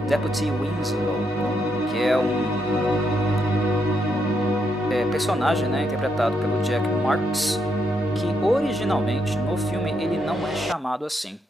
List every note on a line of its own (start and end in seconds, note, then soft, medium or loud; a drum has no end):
0.01 5.38 G#1 medium
0.01 5.38 G#2 medium
0.01 0.25 F#3 medium
0.01 0.25 B3 medium
0.01 5.38 D#4 medium
0.01 5.37 F#4 medium
0.01 5.42 B4 medium
0.01 5.38 B4 medium
0.01 5.38 F#5 medium
0.01 3.96 D#6 soft
0.69 3.96 E6 soft
1.37 1.61 F#3 medium
1.37 1.61 B3 medium
2.72 2.96 F#3 medium
2.72 2.96 B3 medium
3.96 5.03 D#6 soft
4.08 4.31 F#3 medium
4.08 4.31 B3 medium
5.40 10.57 G#1 soft
5.40 10.57 G#2 medium
5.40 5.67 F#3 medium
5.40 10.57 D#4 medium
5.40 5.67 D#4 medium
5.40 10.57 F#4 medium
5.40 10.56 A#4 medium
5.40 10.72 A#4 soft
5.40 10.72 D#5 soft
5.40 10.72 F#5 soft
6.77 7.00 F#3 soft
6.77 7.00 D#4 soft
8.11 8.35 F#3 soft
8.11 8.35 D#4 soft
8.11 reverse cymbal soft
9.45 9.69 F#3 soft
9.45 9.69 D#4 soft